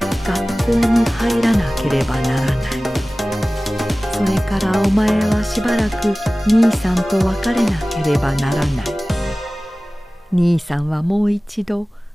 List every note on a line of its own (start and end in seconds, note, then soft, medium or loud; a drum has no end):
0.00 0.13 G2 loud
0.00 0.11 F4 medium
0.00 0.58 G4 medium
0.00 0.11 G4 medium
0.00 0.11 B4 medium
0.00 0.11 D5 medium
0.00 0.56 F5 medium
0.00 0.58 B5 medium
0.00 snare soft
0.00 closed hi-hat medium
0.00 tambourine medium
0.00 cabasa soft
0.00 shaker medium
0.11 0.23 G1 loud
0.11 kick loud
0.11 snare loud
0.11 closed hi-hat medium
0.11 tambourine medium
0.11 high conga medium
0.11 cabasa soft
0.11 shaker loud
0.25 0.41 F4 medium
0.25 0.41 G4 medium
0.25 0.41 B4 medium
0.25 0.41 F5 loud
0.25 closed hi-hat soft
0.25 tambourine soft
0.25 cabasa soft
0.35 0.46 G2 medium
0.35 open hi-hat medium
0.35 cabasa medium
0.35 shaker medium
0.48 0.57 G2 medium
0.48 closed hi-hat medium
0.48 tambourine medium
0.48 high conga medium
0.48 cabasa soft
0.59 0.79 A#1 loud
0.59 0.71 F4 medium
0.59 0.71 G#4 medium
0.59 1.53 A#4 medium
0.59 0.71 A#4 medium
0.59 0.71 D5 loud
0.59 1.53 G#5 medium
0.59 1.53 D6 medium
0.59 kick loud
0.59 snare loud
0.59 closed hi-hat medium
0.59 tambourine medium
0.59 cabasa soft
0.59 shaker medium
0.72 snare soft
0.72 closed hi-hat soft
0.72 tambourine soft
0.72 cabasa soft
0.83 0.94 A#2 medium
0.83 1.00 F4 loud
0.83 1.00 G#4 medium
0.83 1.00 A#4 medium
0.83 1.00 F5 loud
0.83 kick medium
0.83 open hi-hat loud
0.83 cabasa medium
0.83 shaker medium
0.95 1.04 A#2 medium
0.95 closed hi-hat medium
0.95 tambourine medium
0.95 high conga medium
0.95 cabasa soft
1.06 1.17 A#1 loud
1.06 kick loud
1.06 snare loud
1.06 closed hi-hat medium
1.06 tambourine medium
1.06 cabasa soft
1.06 shaker medium
1.19 1.51 F4 medium
1.19 1.51 G#4 medium
1.19 1.51 A#4 medium
1.19 1.51 C5 medium
1.19 snare loud
1.19 closed hi-hat soft
1.19 tambourine soft
1.19 shaker medium
1.30 1.41 A#2 loud
1.30 open hi-hat medium
1.30 high conga loud
1.30 cabasa medium
1.30 shaker medium
1.43 1.52 A#2 medium
1.43 snare soft
1.43 snare medium
1.43 closed hi-hat medium
1.43 tambourine medium
1.43 cabasa soft
1.53 1.65 C2 loud
1.53 1.87 G4 medium
1.53 1.87 A#4 medium
1.53 3.17 C5 medium
1.53 1.87 C5 medium
1.53 1.87 D#5 medium
1.53 3.17 A#5 medium
1.53 3.17 D#6 medium
1.53 kick loud
1.53 closed hi-hat medium
1.53 tambourine medium
1.53 impact medium
1.53 shaker medium
1.67 tambourine soft
1.77 1.88 C3 medium
1.77 open hi-hat loud
1.77 shaker medium
1.90 2.02 C3 loud
1.90 2.00 G4 medium
1.90 2.00 A#4 medium
1.90 2.00 C5 medium
1.90 2.00 D#5 medium
1.90 closed hi-hat medium
1.90 tambourine medium
1.90 high conga medium
2.01 2.12 C2 loud
2.01 kick loud
2.01 snare loud
2.01 closed hi-hat medium
2.01 tambourine medium
2.01 high conga medium
2.01 shaker medium
2.14 2.30 G4 medium
2.14 2.30 A#4 medium
2.14 2.30 C5 medium
2.14 2.30 F5 medium
2.14 snare soft
2.14 closed hi-hat soft
2.14 tambourine soft
2.24 2.35 C3 medium
2.24 open hi-hat medium
2.24 shaker medium
2.37 2.46 C3 medium
2.37 closed hi-hat medium
2.37 tambourine medium
2.48 2.68 C2 loud
2.48 2.60 G4 medium
2.48 2.60 A#4 medium
2.48 2.60 C5 medium
2.48 2.60 D#5 loud
2.48 kick loud
2.48 closed hi-hat medium
2.48 tambourine medium
2.48 shaker medium
2.61 snare medium
2.61 tambourine soft
2.71 2.83 C3 medium
2.71 snare medium
2.71 open hi-hat loud
2.71 high conga loud
2.71 shaker medium
2.85 2.94 C3 medium
2.85 2.94 G4 medium
2.85 2.94 A#4 medium
2.85 2.94 C5 medium
2.85 2.94 D#5 medium
2.85 snare soft
2.85 closed hi-hat medium
2.85 tambourine medium
2.95 3.06 C2 medium
2.95 kick loud
2.95 snare loud
2.95 closed hi-hat medium
2.95 tambourine medium
2.95 shaker medium
3.08 closed hi-hat soft
3.08 tambourine soft
3.19 3.30 G#2 loud
3.19 3.31 G4 medium
3.19 3.31 G#4 medium
3.19 3.31 C5 medium
3.19 5.06 C5 medium
3.19 3.31 D#5 loud
3.19 5.06 G5 medium
3.19 5.06 C6 medium
3.19 open hi-hat loud
3.19 shaker medium
3.32 3.41 G#2 loud
3.32 closed hi-hat soft
3.32 closed hi-hat medium
3.32 tambourine medium
3.42 3.53 G#1 loud
3.42 3.76 G4 medium
3.42 3.76 G#4 medium
3.42 3.76 C5 medium
3.42 3.76 D#5 medium
3.42 kick loud
3.42 closed hi-hat medium
3.42 open hi-hat medium
3.42 tambourine medium
3.55 snare medium
3.55 tambourine soft
3.66 3.77 G#2 medium
3.66 open hi-hat loud
3.66 shaker medium
3.78 3.91 G#2 loud
3.78 3.89 G4 medium
3.78 3.89 G#4 medium
3.78 3.89 C5 medium
3.78 3.89 D#5 medium
3.78 snare soft
3.78 closed hi-hat medium
3.78 closed hi-hat soft
3.78 tambourine medium
3.78 high conga medium
3.89 4.01 G#1 loud
3.89 kick loud
3.89 snare loud
3.89 closed hi-hat medium
3.89 tambourine medium
3.89 high conga medium
3.89 shaker medium
4.03 4.19 G4 medium
4.03 4.19 G#4 medium
4.03 4.19 C5 medium
4.03 4.19 F5 loud
4.03 closed hi-hat soft
4.03 tambourine soft
4.13 4.24 G#2 medium
4.13 open hi-hat medium
4.13 shaker medium
4.26 4.35 G#2 medium
4.26 closed hi-hat medium
4.26 tambourine medium
4.37 4.57 G#1 loud
4.37 4.49 G4 medium
4.37 4.49 G#4 medium
4.37 4.49 C5 medium
4.37 4.49 D#5 loud
4.37 kick loud
4.37 closed hi-hat medium
4.37 shaker medium
4.50 tambourine soft
4.60 4.72 G#2 medium
4.60 open hi-hat loud
4.60 high conga medium
4.60 shaker medium
4.74 4.82 G#2 medium
4.74 4.83 G4 medium
4.74 4.83 G#4 medium
4.74 4.83 C5 medium
4.74 4.83 D#5 medium
4.74 closed hi-hat medium
4.74 tambourine medium
4.84 4.95 G#1 medium
4.84 kick loud
4.84 snare loud
4.84 closed hi-hat medium
4.84 shaker medium
4.98 closed hi-hat soft
4.98 tambourine soft
5.08 5.19 F2 loud
5.08 5.20 F4 medium
5.08 5.20 G#4 medium
5.08 5.20 C5 medium
5.08 5.20 D5 loud
5.08 9.06 F5 medium
5.08 7.18 D#6 medium
5.08 7.18 G#6 medium
5.08 open hi-hat loud
5.08 shaker medium
5.21 5.30 F2 loud
5.21 closed hi-hat medium
5.21 tambourine medium
5.31 5.65 F4 medium
5.31 5.65 G#4 medium
5.31 5.65 C5 medium
5.31 5.65 D#5 medium
5.31 kick loud
5.31 closed hi-hat medium
5.31 tambourine medium
5.45 tambourine soft
5.55 open hi-hat loud
5.68 5.78 F4 medium
5.68 5.78 G#4 medium
5.68 5.78 C5 medium
5.68 5.78 D#5 medium
5.68 closed hi-hat medium
5.68 tambourine medium
5.68 high conga medium
5.79 kick loud
5.79 snare loud
5.79 closed hi-hat medium
5.79 tambourine medium
5.79 high conga medium
5.92 6.08 F4 medium
5.92 6.08 G#4 medium
5.92 6.08 C5 medium
5.92 6.08 F5 loud
5.92 closed hi-hat soft
5.92 tambourine soft
6.02 open hi-hat medium
6.15 closed hi-hat medium
6.15 tambourine medium
6.26 6.38 F4 medium
6.26 6.38 G#4 medium
6.26 6.38 C5 medium
6.26 6.38 D#5 loud
6.26 kick loud
6.26 closed hi-hat medium
6.39 tambourine soft
6.50 open hi-hat loud
6.50 high conga medium
6.62 6.72 F4 medium
6.62 6.72 G#4 medium
6.62 6.72 C5 medium
6.62 6.72 D#5 medium
6.62 closed hi-hat medium
6.62 tambourine medium
6.73 kick loud
6.73 snare loud
6.73 closed hi-hat medium
6.73 tambourine medium
6.87 tambourine soft
6.97 7.08 F4 medium
6.97 7.08 G#4 medium
6.97 7.08 C5 medium
6.97 7.08 D5 loud
6.97 open hi-hat loud
7.10 closed hi-hat medium
7.10 tambourine medium
7.20 7.54 F4 medium
7.20 9.08 G4 medium
7.20 7.54 G4 medium
7.20 7.54 B4 medium
7.20 7.54 D5 medium
7.20 9.08 B5 medium
7.20 kick loud
7.20 closed hi-hat medium
7.20 tambourine medium
7.33 tambourine soft
7.44 open hi-hat loud
7.57 7.67 F4 medium
7.57 7.67 G4 medium
7.57 7.67 B4 medium
7.57 7.67 D5 medium
7.57 snare soft
7.57 closed hi-hat medium
7.57 tambourine medium
7.57 high conga medium
7.68 kick loud
7.68 snare loud
7.68 closed hi-hat medium
7.81 7.97 F4 medium
7.81 7.97 G4 medium
7.81 7.97 B4 medium
7.81 7.97 F5 medium
7.81 closed hi-hat soft
7.81 tambourine soft
7.91 open hi-hat medium
8.04 closed hi-hat medium
8.04 tambourine medium
8.15 8.27 F4 medium
8.15 8.27 G4 medium
8.15 8.27 B4 medium
8.15 8.27 D5 loud
8.15 kick loud
8.15 closed hi-hat medium
8.15 tambourine medium
8.28 tambourine soft
8.38 open hi-hat loud
8.38 high conga medium
8.52 8.61 F4 medium
8.52 8.61 G4 medium
8.52 8.61 B4 medium
8.52 8.61 D5 medium
8.52 closed hi-hat medium
8.52 tambourine medium
8.62 kick loud
8.62 snare loud
8.62 closed hi-hat medium
8.62 tambourine medium
8.76 tambourine soft
8.86 8.98 F4 medium
8.86 8.98 G4 medium
8.86 8.98 B4 medium
8.86 8.97 D5 loud
8.86 open hi-hat loud
8.99 closed hi-hat soft
8.99 tambourine medium
9.09 9.32 C2 loud
9.09 9.28 G4 medium
9.09 9.28 A#4 medium
9.09 9.32 C5 medium
9.09 9.28 C5 medium
9.09 9.28 D#5 medium
9.09 9.31 A#5 medium
9.09 9.32 D#6 medium
9.09 kick loud
9.09 crash medium